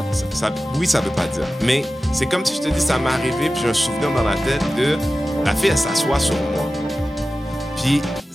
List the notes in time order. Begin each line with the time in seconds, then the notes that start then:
Already playing: G2 C4 C5
0.12 kick
0.31 D2, closed hi-hat
0.74 closed hi-hat
0.99 snare
1.17 snare, closed hi-hat
1.42 C3, snare
1.60 D2, snare, closed hi-hat
2.03 D2 C4 D4 C5 D5, kick, closed hi-hat
2.46 D4, closed hi-hat
2.70 D2, snare
2.89 E4, snare, closed hi-hat
3.14 snare
3.32 F4, closed hi-hat
3.56 snare
3.74 E4, closed hi-hat
4.00 snare
4.17 A1, kick, closed hi-hat
4.43 snare
4.60 D2 D4, snare, closed hi-hat
4.84 closed hi-hat
5.03 kick, closed hi-hat
5.25 D3 E3 A3, closed hi-hat
5.30 D4
5.46 D2 E4, kick, closed hi-hat
5.70 kick
5.88 snare, closed hi-hat
6.13 D2, snare
6.31 D4, snare, closed hi-hat
6.55 closed hi-hat
6.74 D3 E3 A3 D4, closed hi-hat
6.98 kick
7.17 A1, closed hi-hat
7.60 closed hi-hat
7.85 snare
8.03 snare, closed hi-hat